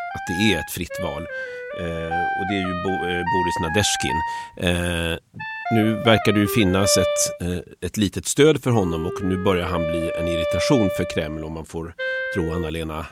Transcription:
0, 0, Header, 1, 2, 480
1, 0, Start_track
1, 0, Tempo, 395778
1, 760, Time_signature, 4, 2, 24, 8
1, 15403, End_track
2, 0, Start_track
2, 0, Title_t, "Clarinet"
2, 0, Program_c, 0, 71
2, 130, Note_on_c, 0, 79, 84
2, 319, Note_on_c, 0, 80, 96
2, 337, Note_off_c, 0, 79, 0
2, 779, Note_off_c, 0, 80, 0
2, 1096, Note_on_c, 0, 74, 81
2, 1563, Note_on_c, 0, 72, 74
2, 1581, Note_off_c, 0, 74, 0
2, 1767, Note_on_c, 0, 71, 85
2, 1785, Note_off_c, 0, 72, 0
2, 2067, Note_on_c, 0, 74, 87
2, 2085, Note_off_c, 0, 71, 0
2, 2529, Note_off_c, 0, 74, 0
2, 2554, Note_on_c, 0, 79, 106
2, 3018, Note_on_c, 0, 77, 91
2, 3036, Note_off_c, 0, 79, 0
2, 3211, Note_on_c, 0, 75, 82
2, 3229, Note_off_c, 0, 77, 0
2, 3487, Note_off_c, 0, 75, 0
2, 3494, Note_on_c, 0, 79, 87
2, 3930, Note_off_c, 0, 79, 0
2, 3961, Note_on_c, 0, 82, 106
2, 4446, Note_on_c, 0, 80, 94
2, 4464, Note_off_c, 0, 82, 0
2, 4643, Note_on_c, 0, 79, 95
2, 4661, Note_off_c, 0, 80, 0
2, 4932, Note_off_c, 0, 79, 0
2, 4962, Note_on_c, 0, 82, 94
2, 5384, Note_off_c, 0, 82, 0
2, 6550, Note_on_c, 0, 81, 94
2, 6824, Note_off_c, 0, 81, 0
2, 6857, Note_on_c, 0, 77, 92
2, 7068, Note_on_c, 0, 74, 75
2, 7086, Note_off_c, 0, 77, 0
2, 7332, Note_off_c, 0, 74, 0
2, 7339, Note_on_c, 0, 77, 90
2, 7546, Note_on_c, 0, 75, 91
2, 7564, Note_off_c, 0, 77, 0
2, 7810, Note_off_c, 0, 75, 0
2, 7818, Note_on_c, 0, 67, 74
2, 8000, Note_on_c, 0, 72, 83
2, 8019, Note_off_c, 0, 67, 0
2, 8289, Note_off_c, 0, 72, 0
2, 8295, Note_on_c, 0, 74, 115
2, 8885, Note_off_c, 0, 74, 0
2, 10558, Note_on_c, 0, 66, 65
2, 10687, Note_on_c, 0, 67, 77
2, 10705, Note_off_c, 0, 66, 0
2, 11156, Note_off_c, 0, 67, 0
2, 11165, Note_on_c, 0, 68, 76
2, 11658, Note_on_c, 0, 70, 91
2, 11676, Note_off_c, 0, 68, 0
2, 11827, Note_on_c, 0, 74, 87
2, 11845, Note_off_c, 0, 70, 0
2, 12122, Note_off_c, 0, 74, 0
2, 12140, Note_on_c, 0, 74, 107
2, 13995, Note_off_c, 0, 74, 0
2, 14544, Note_on_c, 0, 72, 96
2, 15018, Note_on_c, 0, 70, 94
2, 15036, Note_off_c, 0, 72, 0
2, 15403, Note_off_c, 0, 70, 0
2, 15403, End_track
0, 0, End_of_file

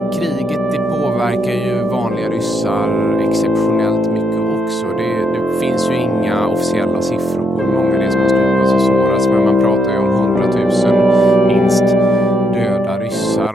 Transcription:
0, 0, Header, 1, 5, 480
1, 0, Start_track
1, 0, Tempo, 500000
1, 12932, End_track
2, 0, Start_track
2, 0, Title_t, "Trumpet section"
2, 0, Program_c, 0, 61
2, 0, Note_on_c, 0, 74, 71
2, 2004, Note_on_c, 0, 72, 73
2, 2008, Note_off_c, 0, 74, 0
2, 7122, Note_off_c, 0, 72, 0
2, 7286, Note_on_c, 0, 72, 96
2, 9898, Note_off_c, 0, 72, 0
2, 9938, Note_on_c, 0, 74, 93
2, 12543, Note_off_c, 0, 74, 0
2, 12582, Note_on_c, 0, 72, 80
2, 12932, Note_off_c, 0, 72, 0
2, 12932, End_track
3, 0, Start_track
3, 0, Title_t, "French horn section"
3, 0, Program_c, 1, 60
3, 0, Note_on_c, 1, 67, 64
3, 1978, Note_off_c, 1, 67, 0
3, 2013, Note_on_c, 1, 64, 68
3, 4474, Note_off_c, 1, 64, 0
3, 4637, Note_on_c, 1, 65, 82
3, 7255, Note_off_c, 1, 65, 0
3, 7305, Note_on_c, 1, 64, 88
3, 9941, Note_on_c, 1, 67, 88
3, 9946, Note_off_c, 1, 64, 0
3, 12413, Note_off_c, 1, 67, 0
3, 12576, Note_on_c, 1, 64, 81
3, 12932, Note_off_c, 1, 64, 0
3, 12932, End_track
4, 0, Start_track
4, 0, Title_t, "Trombone section"
4, 0, Program_c, 2, 61
4, 0, Note_on_c, 2, 55, 63
4, 1976, Note_off_c, 2, 55, 0
4, 2013, Note_on_c, 2, 57, 81
4, 7925, Note_off_c, 2, 57, 0
4, 7961, Note_on_c, 2, 55, 100
4, 12418, Note_off_c, 2, 55, 0
4, 12581, Note_on_c, 2, 57, 87
4, 12932, Note_off_c, 2, 57, 0
4, 12932, End_track
5, 0, Start_track
5, 0, Title_t, "Tuba"
5, 0, Program_c, 3, 58
5, 0, Note_on_c, 3, 35, 76
5, 2011, Note_on_c, 3, 33, 90
5, 2026, Note_off_c, 3, 35, 0
5, 4377, Note_off_c, 3, 33, 0
5, 4647, Note_on_c, 3, 29, 90
5, 7261, Note_off_c, 3, 29, 0
5, 7300, Note_on_c, 3, 36, 104
5, 9906, Note_off_c, 3, 36, 0
5, 9936, Note_on_c, 3, 35, 105
5, 12274, Note_off_c, 3, 35, 0
5, 12577, Note_on_c, 3, 33, 106
5, 12932, Note_off_c, 3, 33, 0
5, 12932, End_track
0, 0, End_of_file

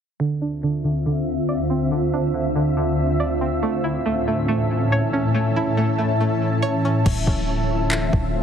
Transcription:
0, 0, Header, 1, 5, 480
1, 0, Start_track
1, 0, Key_signature, -1, "minor"
1, 0, Tempo, 428571
1, 225, Time_signature, 4, 2, 24, 8
1, 9438, End_track
2, 0, Start_track
2, 0, Title_t, "Ambient pad"
2, 0, Program_c, 0, 92
2, 226, Note_on_c, 0, 38, 75
2, 226, Note_on_c, 0, 50, 71
2, 227, Note_on_c, 0, 60, 68
2, 228, Note_on_c, 0, 65, 72
2, 228, Note_on_c, 0, 76, 84
2, 4027, Note_off_c, 0, 38, 0
2, 4027, Note_off_c, 0, 50, 0
2, 4028, Note_off_c, 0, 60, 0
2, 4028, Note_off_c, 0, 65, 0
2, 4028, Note_off_c, 0, 76, 0
2, 4065, Note_on_c, 0, 45, 77
2, 4065, Note_on_c, 0, 61, 71
2, 4065, Note_on_c, 0, 69, 69
2, 4065, Note_on_c, 0, 76, 85
2, 4066, Note_on_c, 0, 52, 71
2, 7867, Note_off_c, 0, 45, 0
2, 7867, Note_off_c, 0, 52, 0
2, 7867, Note_off_c, 0, 61, 0
2, 7867, Note_off_c, 0, 69, 0
2, 7867, Note_off_c, 0, 76, 0
2, 7909, Note_on_c, 0, 50, 79
2, 7909, Note_on_c, 0, 57, 73
2, 7909, Note_on_c, 0, 65, 70
2, 7909, Note_on_c, 0, 76, 90
2, 7910, Note_on_c, 0, 60, 69
2, 9438, Note_off_c, 0, 50, 0
2, 9438, Note_off_c, 0, 57, 0
2, 9438, Note_off_c, 0, 60, 0
2, 9438, Note_off_c, 0, 65, 0
2, 9438, Note_off_c, 0, 76, 0
2, 9438, End_track
3, 0, Start_track
3, 0, Title_t, "Synth pluck"
3, 0, Program_c, 1, 84
3, 222, Note_on_c, 1, 50, 95
3, 464, Note_on_c, 1, 62, 84
3, 694, Note_off_c, 1, 50, 0
3, 708, Note_on_c, 1, 50, 84
3, 929, Note_off_c, 1, 50, 0
3, 942, Note_on_c, 1, 50, 70
3, 1173, Note_off_c, 1, 50, 0
3, 1186, Note_on_c, 1, 50, 82
3, 1665, Note_on_c, 1, 74, 100
3, 1903, Note_on_c, 1, 60, 76
3, 1905, Note_off_c, 1, 62, 0
3, 2127, Note_off_c, 1, 50, 0
3, 2140, Note_on_c, 1, 50, 89
3, 2390, Note_on_c, 1, 62, 75
3, 2605, Note_off_c, 1, 50, 0
3, 2618, Note_on_c, 1, 50, 76
3, 2849, Note_off_c, 1, 50, 0
3, 2862, Note_on_c, 1, 50, 78
3, 3089, Note_off_c, 1, 50, 0
3, 3102, Note_on_c, 1, 50, 88
3, 3105, Note_off_c, 1, 74, 0
3, 3344, Note_off_c, 1, 60, 0
3, 3582, Note_on_c, 1, 74, 97
3, 3821, Note_on_c, 1, 60, 69
3, 3828, Note_off_c, 1, 62, 0
3, 4063, Note_off_c, 1, 60, 0
3, 4063, Note_on_c, 1, 57, 90
3, 4064, Note_off_c, 1, 50, 0
3, 4064, Note_off_c, 1, 74, 0
3, 4300, Note_on_c, 1, 64, 77
3, 4530, Note_off_c, 1, 57, 0
3, 4544, Note_on_c, 1, 57, 89
3, 4777, Note_off_c, 1, 57, 0
3, 4790, Note_on_c, 1, 57, 71
3, 5008, Note_off_c, 1, 57, 0
3, 5022, Note_on_c, 1, 57, 89
3, 5513, Note_on_c, 1, 73, 95
3, 5743, Note_off_c, 1, 64, 0
3, 5748, Note_on_c, 1, 61, 73
3, 5972, Note_off_c, 1, 57, 0
3, 5986, Note_on_c, 1, 57, 90
3, 6230, Note_on_c, 1, 64, 81
3, 6452, Note_off_c, 1, 57, 0
3, 6465, Note_on_c, 1, 57, 86
3, 6689, Note_off_c, 1, 57, 0
3, 6703, Note_on_c, 1, 57, 69
3, 6936, Note_off_c, 1, 57, 0
3, 6949, Note_off_c, 1, 73, 0
3, 6949, Note_on_c, 1, 57, 84
3, 7187, Note_off_c, 1, 61, 0
3, 7419, Note_on_c, 1, 73, 98
3, 7668, Note_off_c, 1, 64, 0
3, 7671, Note_on_c, 1, 61, 80
3, 7902, Note_off_c, 1, 73, 0
3, 7907, Note_off_c, 1, 57, 0
3, 7908, Note_off_c, 1, 61, 0
3, 9438, End_track
4, 0, Start_track
4, 0, Title_t, "808-style bass"
4, 0, Program_c, 2, 38
4, 7907, Note_on_c, 2, 26, 111
4, 8136, Note_off_c, 2, 26, 0
4, 8145, Note_on_c, 2, 26, 100
4, 9067, Note_off_c, 2, 26, 0
4, 9106, Note_on_c, 2, 26, 103
4, 9438, Note_off_c, 2, 26, 0
4, 9438, End_track
5, 0, Start_track
5, 0, Title_t, "Drums"
5, 7906, Note_on_c, 9, 36, 111
5, 7906, Note_on_c, 9, 49, 92
5, 8018, Note_off_c, 9, 36, 0
5, 8018, Note_off_c, 9, 49, 0
5, 8145, Note_on_c, 9, 36, 100
5, 8257, Note_off_c, 9, 36, 0
5, 8864, Note_on_c, 9, 39, 107
5, 8976, Note_off_c, 9, 39, 0
5, 9106, Note_on_c, 9, 36, 96
5, 9218, Note_off_c, 9, 36, 0
5, 9438, End_track
0, 0, End_of_file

